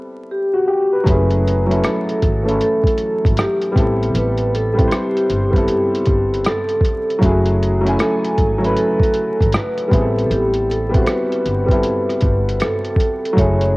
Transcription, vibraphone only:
0.31 1.10 G4 medium
1.08 1.87 B4 medium
1.85 2.61 A4 medium
2.62 3.41 A4 medium
3.40 4.11 G4 medium
4.16 4.51 B4 medium
4.55 4.93 A4 medium
4.93 6.42 G4 medium
6.47 7.25 A4 medium
7.24 7.96 F#4 medium
8.01 8.73 A4 medium
8.78 9.50 A4 medium
9.54 10.28 B4 medium
10.26 10.30 A4 medium
10.32 10.70 G4 medium
10.70 11.00 A4 medium
11.02 11.07 C5 medium
11.08 12.66 B4 medium
12.62 13.40 A4 medium
13.39 13.77 C#5 medium

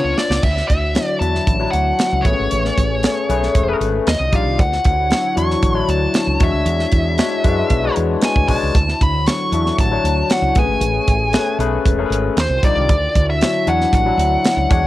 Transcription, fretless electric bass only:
0.04 0.13 C#2 medium
0.30 0.39 C#2 medium
0.44 0.61 D2 medium
0.70 0.96 D2 loud
1.21 1.39 E2 medium
1.47 1.65 A1 loud
1.73 1.91 D2 medium
2.12 2.21 C#2 medium
2.25 2.34 A1 medium
2.39 2.48 G#1 medium
2.52 2.69 A1 loud
2.78 3.04 A1 loud
3.29 3.47 B1 medium
3.55 3.73 E1 medium
3.80 3.98 G#1 medium
4.07 4.16 D#2 medium
4.20 4.29 C2 medium
4.33 4.42 A#1 medium
4.45 4.60 C2 medium
4.60 4.77 D2 loud
4.85 5.12 D2 loud
5.37 5.55 E2 medium
5.63 5.81 A1 medium
5.88 6.06 D2 medium
6.27 6.36 C#2 medium
6.41 6.50 E2 loud
6.53 6.62 D2 medium
6.66 6.84 E2 loud
6.92 7.19 E2 medium
7.44 7.62 F#2 medium
7.70 7.88 B1 loud
7.97 8.15 E2 medium
8.36 8.45 D2 medium
8.49 8.57 B1 medium
8.63 8.71 C#2 medium
8.75 8.92 D2 medium
9.01 9.27 D2 loud
9.52 9.70 E2 medium
9.79 9.96 A1 loud
10.04 10.22 D2 medium
10.42 10.51 C#2 medium
10.56 10.65 A1 medium
10.67 10.77 G#1 medium
10.80 10.99 A1 medium
11.08 11.34 A1 loud
11.59 11.77 B1 medium
11.86 12.03 E1 loud
12.10 12.28 G#1 medium
12.37 12.46 D#2 medium
12.49 12.58 C2 medium
12.63 12.72 A#1 medium
12.76 12.89 C2 medium
12.89 13.07 D2 loud
13.16 13.42 D2 loud
13.67 13.85 E2 medium
13.93 14.10 A1 medium
14.17 14.36 D2 medium
14.57 14.66 C#2 medium
14.71 14.80 E2 loud
14.83 14.87 D2 medium

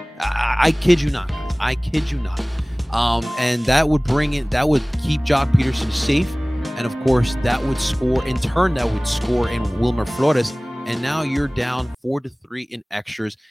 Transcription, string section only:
4.94 8.33 C3 medium
4.94 6.63 D#3 medium
4.94 6.63 A#3 medium
6.65 8.35 G#3 medium
6.65 8.35 D#4 medium
8.37 10.06 A#2 medium
8.37 10.06 G#3 medium
8.37 10.06 D4 medium
10.08 11.78 C3 medium
10.08 11.78 A3 medium
10.08 11.78 F4 medium
11.79 11.95 C3 medium
11.79 11.95 A#3 medium
11.79 11.95 D#4 medium

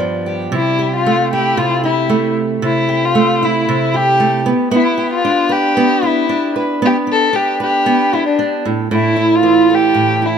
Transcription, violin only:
0.00 0.24 D5 medium
0.56 0.91 E4 loud
0.96 1.31 F4 loud
1.33 1.59 G4 loud
1.58 1.84 F4 loud
1.85 2.33 E4 loud
2.66 3.07 E4 loud
3.05 3.46 F4 loud
3.45 3.97 E4 medium
3.96 4.47 G4 loud
4.72 5.09 E4 loud
5.13 5.53 F4 loud
5.52 6.07 G4 loud
6.06 6.57 E4 loud
6.86 6.97 G4 loud
7.12 7.37 A4 loud
7.36 7.61 G4 loud
7.63 8.16 G4 loud
8.14 8.26 E4 medium
8.26 8.63 D4 medium
8.93 9.37 E4 loud
9.35 9.76 F4 loud
9.75 10.27 G4 loud
10.25 10.38 E4 loud

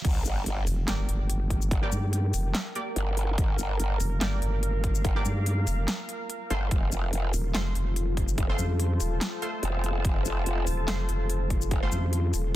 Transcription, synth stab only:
0.88 1.80 A#3 medium
0.88 1.80 G4 medium
0.88 1.80 D5 medium
1.82 2.02 A#3 medium
1.82 2.02 G4 medium
1.82 2.02 D5 loud
2.75 2.95 A#3 medium
2.75 2.95 G4 medium
2.75 2.95 D5 medium
4.21 5.13 A#3 medium
4.21 5.13 G4 medium
4.21 5.13 D5 medium
5.16 5.35 A#3 medium
5.16 5.35 G4 medium
5.16 5.35 D5 loud
6.50 7.52 A3 medium
6.50 7.52 F4 medium
6.50 7.52 C5 loud
7.55 8.47 A3 medium
7.55 8.47 F4 medium
7.55 8.47 C5 medium
8.49 8.69 A3 medium
8.49 8.69 F4 medium
8.49 8.69 C5 loud
9.42 9.62 A3 medium
9.42 9.62 F4 medium
9.42 9.62 C5 medium
10.88 11.80 A3 medium
10.88 11.80 F4 medium
10.88 11.80 C5 medium
11.82 12.02 A3 medium
11.82 12.02 F4 medium
11.82 12.02 C5 loud

